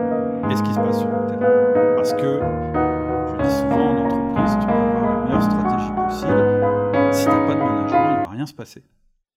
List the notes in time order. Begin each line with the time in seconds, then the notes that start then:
Already playing: F#2 A#3 B3 C#4 D#4 A#4 D#5
0.11 A#4 D#5
0.43 G#2 G#3
0.76 A#3 G#4 B4 F5
1.10 G#4 B4 F5
1.41 B3 G#4 B4 F5
1.75 D#4 G#4 B4 F5
2.09 G#4 B4 F5
2.40 D#2 F4
2.74 D#4 F#4 B4 F#5
3.09 F#4 B4 F#5
3.39 C#2 C#4
3.71 A#3 F4 C#5 A#5
4.04 F4 C#5 A#5
4.36 B1 G#3
4.68 A#3 G#4 D#5 B5
5.03 G#4 D#5 B5
5.32 A#1 G#3
5.64 F#4 F#5 C#6
5.97 F#4 F#5 C#6
6.22 C#4
6.28 G#2 B3
6.62 G#4 F5 B5
6.93 C#4 G#4 F5 B5
7.26 D#4 G#4 F5 B5
7.60 G#4 F5 B5
7.92 F4 G#4 F5 B5